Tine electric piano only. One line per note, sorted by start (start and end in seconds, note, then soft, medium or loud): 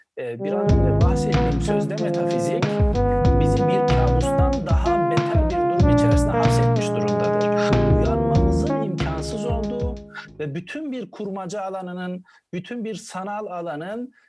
0.66 3.19 D#3 medium
0.66 3.20 G#3 medium
0.70 3.21 C#4 medium
0.70 3.22 F4 medium
3.21 5.74 D#3 medium
3.21 5.75 G#3 medium
3.26 5.76 C#4 medium
3.26 5.77 F4 medium
5.77 7.68 B2 medium
5.77 7.66 F3 medium
5.77 7.67 G#3 medium
5.83 5.89 C#4 medium
5.90 7.73 D4 medium
7.69 8.34 D3 medium
7.69 8.35 C4 medium
7.69 8.36 F4 medium
7.69 8.35 G4 medium
8.32 10.21 D#3 medium
8.32 8.42 G3 soft
8.36 10.24 C#4 medium
8.36 10.25 F4 medium
8.41 10.25 G#3 medium
10.25 10.90 D#3 medium
10.25 10.90 G#3 medium
10.25 10.91 C#4 medium
10.25 10.35 F4 medium
10.35 10.95 F#4 medium